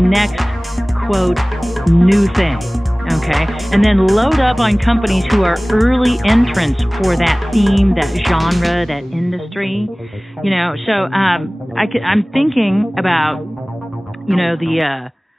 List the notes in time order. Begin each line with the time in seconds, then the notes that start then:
Already playing: A#3 F4 D#5
0.04 A#3, high conga
0.15 A#1 A#2, cross-stick, open hi-hat
0.29 F3, closed hi-hat
0.40 F2, kick, clap, closed hi-hat, high conga
0.53 A#3
0.64 G#1 A#3, open hi-hat
0.78 A#3, kick, closed hi-hat, high conga
0.89 A#2 C#5, kick, closed hi-hat, high conga
1.03 A#3
1.13 A#1 C3, open hi-hat
1.27 closed hi-hat, high conga
1.38 G#2, kick, clap, closed hi-hat
1.52 D#3, cross-stick
1.63 A#1 A#3, open hi-hat, high conga
1.76 C3, cross-stick, closed hi-hat
1.87 A#2, kick, closed hi-hat
2.01 A#3, high conga
2.12 A#1 A#2, cross-stick, open hi-hat
2.25 G#2, closed hi-hat
2.36 A#2, kick, clap, closed hi-hat, high conga
2.50 D#3
2.61 A#2, open hi-hat
2.75 kick, closed hi-hat, high conga
2.86 A#2, kick, closed hi-hat
2.99 A#3
3.10 A#1 C3, open hi-hat, high conga
3.24 closed hi-hat
3.35 G#2, kick, clap, closed hi-hat
3.48 D#3, cross-stick, high conga
3.59 A#1 A#3, open hi-hat
3.73 C3, cross-stick, closed hi-hat
3.84 A#2, kick, closed hi-hat, high conga
3.97 A#3
4.08 A#1 A#2, cross-stick, open hi-hat
4.22 G#2, closed hi-hat, high conga
4.33 A#2, kick, clap, closed hi-hat
4.47 D#3
4.58 A#2, open hi-hat, high conga
4.71 kick, closed hi-hat
4.82 A#2 G#4, kick, closed hi-hat
4.96 A#3, high conga
5.07 A#1 C3, open hi-hat
5.21 closed hi-hat
5.31 G#2, kick, clap, closed hi-hat, high conga
5.45 D#3, cross-stick
5.56 A#1 A#3, open hi-hat
5.70 C3, cross-stick, closed hi-hat, high conga
5.81 A#2, kick, closed hi-hat
5.94 A#3
6.05 A#1 A#2, cross-stick, open hi-hat, high conga
6.19 G#2, closed hi-hat
6.30 A#2, kick, clap, closed hi-hat
6.43 D#3, high conga
6.54 A#2, open hi-hat
6.68 kick, closed hi-hat
6.79 A#2, kick, closed hi-hat, high conga
6.93 A#3, clap
7.04 A#1 C3, open hi-hat
7.17 closed hi-hat, high conga
7.28 G#2, kick, clap, closed hi-hat
7.42 D#3, cross-stick
7.53 A#1 A#3, open hi-hat, high conga
7.66 C3, cross-stick, closed hi-hat
7.77 A#2, kick, closed hi-hat
7.91 A#3, high conga
8.02 A#1 A#2, cross-stick, open hi-hat
8.16 G#2, closed hi-hat
8.27 A#2, kick, clap, closed hi-hat, high conga
8.40 D#3, snare
8.51 A#1 A#2, snare, open hi-hat
8.65 kick, snare, closed hi-hat, high conga
8.76 A#2 F3 C#4
8.89 A#3
9.00 C3
9.25 G#2
9.39 D#3
9.49 A#3
9.63 C3
9.74 A#2
9.88 A#3
9.99 A#2
10.12 G#2
10.37 D#3
10.48 A#2
10.72 A#2
10.86 A#3
10.97 C3
11.22 G#2
11.35 D#3
11.46 A#3
11.60 C3
11.71 A#2
11.84 A#3
11.95 A#2
12.09 G#2
12.34 D#3
12.45 A#2
12.69 A#2
12.83 A#3
12.94 C3
13.18 G#2
13.32 D#3
13.43 A#3
13.57 C3
13.68 A#2
13.81 A#3
13.92 A#2
14.06 G#2
14.30 D#3
14.41 A#2
14.66 A#2